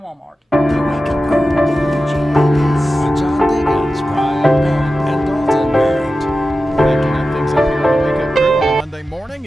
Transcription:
0.52 D2 D3 E4 F4 D5
1.31 E4 F4 D5
1.56 E4 F4 D5
2.35 D2 D3 F4 G4 A4
3.40 F4 G4 A4
3.66 F4 G4 A4
4.17 G5
4.44 D2 D3 E4 G4 C5 E5
5.48 E4 G4 A4
5.74 E4 G4 C5
6.78 D2 D3 E4 A4 C5
7.56 E4 A4 D5
7.83 E4 A4 C5
8.36 C5
8.61 A4 G5

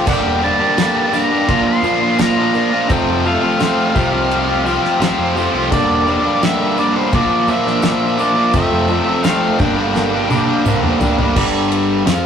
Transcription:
0.06 G1 G2 D3 G3 A#3 D4 G4 A#4 D5 G5, kick, tambourine, splash, crash
0.24 E1
0.41 G3 A#3 D4 G4 A#4 C5 A5, tambourine
0.59 G3 A#3 D4 G4
0.76 G2 D3 G3 A#3 D4 G4 A#4 D5, snare, tambourine, crash
0.81 A#4
1.12 G3 A#3 D4 G4 A#4 D5 A#5, snare, tambourine
1.16 G3
1.30 G3 A#3 D4 G4
1.47 A#1 A#2 D3 F3 A#3 D4 F4 A#4 D5, kick, crash
1.68 C6
1.82 A#2 F3 A#3 F4 A#4 D5, tambourine
1.86 D4 F4
2.01 A#3 D4 F4
2.18 A#2 F3 A#3 D4 F4 A#4 D5 A#5, snare, tambourine, crash
2.36 A#3 D4 F4
2.53 F3 A#3 D4 F4 A#4 D5, tambourine
2.70 A#3 D4 F4
2.88 F1 F2 C3 F3 A3 C4 F4 A4 C5 G5, kick, tambourine, crash
3.07 F2
3.23 F3 A3 C4 F4 A4 C5 F5, tambourine
3.40 F3 A3 C4 F4
3.58 F2 C3 F3 A3 C4 F4 A4 C5, snare, tambourine, crash
3.94 C2 C3 F3 C4 F4 G4 C5, kick, tambourine
4.11 C4 F4 G4
4.31 crash
4.64 F3 C4 F4 G4 C5, tambourine
4.82 C4 F4 G4, snare
5.00 A1 C3 F3 C4 F4 G4 C5, snare, tambourine, crash
5.18 F2 C4 F4 G4
5.35 F3 C4 F4 G4 A4, tambourine
5.53 C2 C4 F4 G4
5.70 G1 G2 D3 G3 A#3 D4 G4 A#4 D5, kick, tambourine, crash
5.89 E1
6.06 D3 G3 A#3 D4 G4 A#4 C5, tambourine
6.23 G3 A#3 D4
6.41 G2 D3 G3 A#3 D4 G4 A#4 E5, snare, tambourine, crash
6.76 D3 G3 A#3 G4 A#4 D5, tambourine
6.80 D4
6.94 G3 A#3 D4 C5
7.11 A#1 A#2 D3 F3 A#3 D4 F4 A#4 D5, kick, crash
7.47 A#2 F3 A#3 D4 F4 A#4 C5 E5, tambourine
7.65 F3 A#3 D4, snare
7.82 A#2 F3 A#3 D4 F4 A#4 D5, snare, tambourine, crash
8.01 F3 A#3 D4
8.17 A#2 F3 A#3 F4 A#4 D5 E5, tambourine
8.21 D4
8.36 F3 A#3 D4
8.53 F1 F2 C3 F3 A3 F4 A4 C5 E5, kick, tambourine, crash
8.57 C4
8.71 F2
8.87 C3 F3 A3 F4 A4 D5, tambourine
8.92 C4
9.06 F3 A3 C4
9.23 F2 C3 F3 A3 F4 A4 D5 F5, snare, tambourine, crash
9.28 C4
9.59 G1 G2 D3 G3 A#3 D4 G4 A#4 D5 G5, kick, tambourine
9.76 G3 A#3 D4
9.94 G2 D3 G3 A#3 D4 A#4, snare, tambourine
10.29 D3 G3 A#3 D4 G4 A#4 D5, high tom, tambourine
10.48 G3 A#3 D4
10.65 C2 G2 D3 G3 A#3 D4 G4 A#4 C5, mid tom, tambourine
10.82 A#1 G3 A#3 D4, mid tom
10.99 A1 D3 G3 A#3 G4 A#4 F5, floor tom, tambourine
11.03 D4
11.17 G1 G3 A#3 D4, floor tom
11.35 G1 G2 D3 G3 G4 A#4 D5, kick, crash
11.71 G4 A#4 D5, ride
12.05 F2 F3 C4 F4 C5 F5, snare, ride, tambourine

